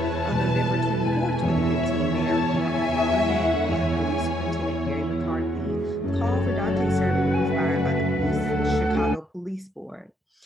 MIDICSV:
0, 0, Header, 1, 9, 480
1, 0, Start_track
1, 0, Key_signature, 3, "minor"
1, 0, Tempo, 743494
1, 919, Time_signature, 6, 3, 24, 8
1, 1880, Tempo, 779221
1, 3800, Tempo, 733496
1, 5853, End_track
2, 0, Start_track
2, 0, Title_t, "Violin section"
2, 0, Program_c, 0, 48
2, 0, Note_on_c, 0, 81, 76
2, 676, Note_off_c, 0, 81, 0
2, 679, Note_on_c, 0, 80, 64
2, 917, Note_on_c, 0, 76, 77
2, 919, Note_off_c, 0, 80, 0
2, 1397, Note_on_c, 0, 81, 81
2, 1398, Note_off_c, 0, 76, 0
2, 1639, Note_off_c, 0, 81, 0
2, 1642, Note_on_c, 0, 80, 71
2, 2112, Note_on_c, 0, 78, 62
2, 2116, Note_off_c, 0, 80, 0
2, 2348, Note_on_c, 0, 80, 62
2, 2353, Note_off_c, 0, 78, 0
2, 3074, Note_off_c, 0, 80, 0
2, 3805, Note_on_c, 0, 69, 51
2, 4501, Note_off_c, 0, 69, 0
2, 4536, Note_on_c, 0, 69, 48
2, 5236, Note_off_c, 0, 69, 0
2, 5243, Note_on_c, 0, 69, 51
2, 5853, Note_off_c, 0, 69, 0
2, 5853, End_track
3, 0, Start_track
3, 0, Title_t, "Flute"
3, 0, Program_c, 1, 73
3, 3800, Note_on_c, 1, 73, 63
3, 4284, Note_on_c, 1, 78, 64
3, 4294, Note_off_c, 1, 73, 0
3, 4659, Note_on_c, 1, 80, 63
3, 4669, Note_off_c, 1, 78, 0
3, 4762, Note_off_c, 1, 80, 0
3, 4766, Note_on_c, 1, 76, 59
3, 4885, Note_on_c, 1, 78, 54
3, 4895, Note_off_c, 1, 76, 0
3, 4999, Note_on_c, 1, 76, 58
3, 5009, Note_off_c, 1, 78, 0
3, 5237, Note_on_c, 1, 78, 72
3, 5247, Note_off_c, 1, 76, 0
3, 5719, Note_on_c, 1, 80, 68
3, 5729, Note_off_c, 1, 78, 0
3, 5853, Note_off_c, 1, 80, 0
3, 5853, End_track
4, 0, Start_track
4, 0, Title_t, "Violin section"
4, 0, Program_c, 2, 48
4, 0, Note_on_c, 2, 73, 50
4, 198, Note_off_c, 2, 73, 0
4, 204, Note_on_c, 2, 71, 60
4, 442, Note_off_c, 2, 71, 0
4, 443, Note_on_c, 2, 69, 51
4, 681, Note_off_c, 2, 69, 0
4, 682, Note_on_c, 2, 71, 52
4, 921, Note_off_c, 2, 71, 0
4, 921, Note_on_c, 2, 73, 61
4, 1626, Note_off_c, 2, 73, 0
4, 1647, Note_on_c, 2, 76, 82
4, 2356, Note_on_c, 2, 73, 53
4, 2358, Note_off_c, 2, 76, 0
4, 3441, Note_off_c, 2, 73, 0
4, 3809, Note_on_c, 2, 69, 51
4, 4503, Note_off_c, 2, 69, 0
4, 4530, Note_on_c, 2, 71, 59
4, 5247, Note_off_c, 2, 71, 0
4, 5247, Note_on_c, 2, 69, 54
4, 5853, Note_off_c, 2, 69, 0
4, 5853, End_track
5, 0, Start_track
5, 0, Title_t, "Viola section"
5, 0, Program_c, 3, 48
5, 0, Note_on_c, 3, 64, 44
5, 0, Note_on_c, 3, 71, 44
5, 894, Note_off_c, 3, 64, 0
5, 895, Note_off_c, 3, 71, 0
5, 921, Note_on_c, 3, 64, 56
5, 923, Note_on_c, 3, 73, 56
5, 3006, Note_off_c, 3, 64, 0
5, 3007, Note_off_c, 3, 73, 0
5, 3079, Note_on_c, 3, 64, 40
5, 3303, Note_off_c, 3, 64, 0
5, 3321, Note_on_c, 3, 66, 41
5, 3563, Note_off_c, 3, 66, 0
5, 3568, Note_on_c, 3, 68, 40
5, 3803, Note_off_c, 3, 68, 0
5, 3807, Note_on_c, 3, 57, 46
5, 3807, Note_on_c, 3, 66, 47
5, 5222, Note_off_c, 3, 57, 0
5, 5222, Note_off_c, 3, 66, 0
5, 5245, Note_on_c, 3, 69, 48
5, 5247, Note_on_c, 3, 54, 51
5, 5853, Note_off_c, 3, 54, 0
5, 5853, Note_off_c, 3, 69, 0
5, 5853, End_track
6, 0, Start_track
6, 0, Title_t, "Harp"
6, 0, Program_c, 4, 46
6, 0, Note_on_c, 4, 40, 46
6, 0, Note_on_c, 4, 47, 34
6, 0, Note_on_c, 4, 59, 33
6, 0, Note_on_c, 4, 64, 38
6, 0, Note_on_c, 4, 71, 38
6, 428, Note_off_c, 4, 64, 0
6, 436, Note_on_c, 4, 64, 48
6, 670, Note_off_c, 4, 47, 0
6, 678, Note_on_c, 4, 47, 43
6, 765, Note_off_c, 4, 59, 0
6, 906, Note_off_c, 4, 40, 0
6, 914, Note_on_c, 4, 40, 56
6, 938, Note_off_c, 4, 47, 0
6, 938, Note_off_c, 4, 71, 0
6, 1155, Note_on_c, 4, 56, 46
6, 1399, Note_on_c, 4, 73, 48
6, 1639, Note_on_c, 4, 68, 50
6, 1872, Note_off_c, 4, 64, 0
6, 2115, Note_on_c, 4, 52, 35
6, 2350, Note_off_c, 4, 40, 0
6, 2357, Note_on_c, 4, 40, 44
6, 2593, Note_off_c, 4, 56, 0
6, 2600, Note_on_c, 4, 56, 34
6, 2834, Note_off_c, 4, 73, 0
6, 2841, Note_on_c, 4, 73, 31
6, 3076, Note_off_c, 4, 68, 0
6, 3083, Note_on_c, 4, 68, 33
6, 3321, Note_on_c, 4, 64, 31
6, 3554, Note_off_c, 4, 52, 0
6, 3562, Note_on_c, 4, 52, 27
6, 3799, Note_on_c, 4, 42, 47
6, 3819, Note_off_c, 4, 52, 0
6, 3820, Note_off_c, 4, 56, 0
6, 3820, Note_off_c, 4, 64, 0
6, 3821, Note_off_c, 4, 40, 0
6, 3822, Note_off_c, 4, 68, 0
6, 4041, Note_on_c, 4, 54, 35
6, 4286, Note_on_c, 4, 69, 36
6, 4524, Note_on_c, 4, 66, 38
6, 4760, Note_on_c, 4, 61, 41
6, 5002, Note_on_c, 4, 49, 38
6, 5245, Note_on_c, 4, 50, 47
6, 5261, Note_off_c, 4, 61, 0
6, 5262, Note_off_c, 4, 49, 0
6, 5263, Note_off_c, 4, 42, 0
6, 5265, Note_off_c, 4, 73, 0
6, 5482, Note_on_c, 4, 62, 42
6, 5709, Note_off_c, 4, 66, 0
6, 5717, Note_on_c, 4, 66, 40
6, 5853, Note_off_c, 4, 50, 0
6, 5853, Note_off_c, 4, 54, 0
6, 5853, Note_off_c, 4, 62, 0
6, 5853, Note_off_c, 4, 66, 0
6, 5853, Note_off_c, 4, 69, 0
6, 5853, End_track
7, 0, Start_track
7, 0, Title_t, "Felt piano"
7, 0, Program_c, 5, 0
7, 0, Control_c, 5, 64, 127
7, 0, Note_on_c, 5, 40, 48
7, 0, Note_on_c, 5, 56, 32
7, 0, Note_on_c, 5, 64, 42
7, 0, Note_on_c, 5, 71, 39
7, 105, Note_off_c, 5, 71, 0
7, 203, Note_on_c, 5, 47, 36
7, 343, Note_off_c, 5, 64, 0
7, 440, Note_on_c, 5, 64, 39
7, 585, Note_off_c, 5, 47, 0
7, 685, Note_off_c, 5, 56, 0
7, 685, Note_on_c, 5, 56, 42
7, 824, Note_off_c, 5, 64, 0
7, 891, Note_off_c, 5, 40, 0
7, 918, Note_on_c, 5, 40, 59
7, 922, Note_off_c, 5, 56, 0
7, 930, Control_c, 5, 64, 0
7, 1026, Control_c, 5, 64, 127
7, 1164, Note_on_c, 5, 73, 42
7, 1410, Note_on_c, 5, 64, 49
7, 1546, Note_off_c, 5, 73, 0
7, 1640, Note_on_c, 5, 52, 36
7, 1789, Note_off_c, 5, 64, 0
7, 1889, Note_on_c, 5, 64, 41
7, 2021, Note_off_c, 5, 52, 0
7, 2113, Note_on_c, 5, 56, 39
7, 2262, Note_off_c, 5, 64, 0
7, 2329, Note_off_c, 5, 40, 0
7, 2360, Note_on_c, 5, 40, 40
7, 2367, Control_c, 5, 64, 0
7, 2477, Control_c, 5, 64, 127
7, 2500, Note_off_c, 5, 56, 0
7, 2599, Note_on_c, 5, 73, 30
7, 2844, Note_on_c, 5, 64, 32
7, 2983, Note_off_c, 5, 73, 0
7, 3082, Note_on_c, 5, 52, 25
7, 3225, Note_off_c, 5, 64, 0
7, 3325, Note_on_c, 5, 64, 29
7, 3467, Note_off_c, 5, 52, 0
7, 3565, Note_on_c, 5, 56, 28
7, 3709, Note_off_c, 5, 64, 0
7, 3778, Note_off_c, 5, 40, 0
7, 3801, Note_off_c, 5, 56, 0
7, 3803, Note_on_c, 5, 42, 43
7, 3811, Control_c, 5, 64, 0
7, 3923, Control_c, 5, 64, 127
7, 4048, Note_on_c, 5, 69, 38
7, 4286, Note_on_c, 5, 61, 40
7, 4431, Note_off_c, 5, 69, 0
7, 4517, Note_on_c, 5, 49, 31
7, 4669, Note_off_c, 5, 61, 0
7, 4759, Note_on_c, 5, 61, 37
7, 4904, Note_off_c, 5, 49, 0
7, 4999, Note_on_c, 5, 54, 36
7, 5146, Note_off_c, 5, 61, 0
7, 5220, Note_off_c, 5, 42, 0
7, 5237, Note_on_c, 5, 38, 46
7, 5242, Note_off_c, 5, 54, 0
7, 5257, Control_c, 5, 64, 0
7, 5369, Control_c, 5, 64, 127
7, 5479, Note_on_c, 5, 69, 42
7, 5712, Note_on_c, 5, 62, 46
7, 5853, Note_off_c, 5, 38, 0
7, 5853, Note_off_c, 5, 62, 0
7, 5853, Note_off_c, 5, 69, 0
7, 5853, End_track
8, 0, Start_track
8, 0, Title_t, "Cello section"
8, 0, Program_c, 6, 48
8, 0, Note_on_c, 6, 40, 43
8, 895, Note_off_c, 6, 40, 0
8, 925, Note_on_c, 6, 40, 62
8, 3651, Note_off_c, 6, 40, 0
8, 3803, Note_on_c, 6, 42, 49
8, 5220, Note_off_c, 6, 42, 0
8, 5247, Note_on_c, 6, 38, 56
8, 5853, Note_off_c, 6, 38, 0
8, 5853, End_track
9, 0, Start_track
9, 0, Title_t, "Double bass section"
9, 0, Program_c, 7, 48
9, 3801, Note_on_c, 7, 30, 49
9, 5219, Note_off_c, 7, 30, 0
9, 5246, Note_on_c, 7, 38, 56
9, 5853, Note_off_c, 7, 38, 0
9, 5853, End_track
0, 0, End_of_file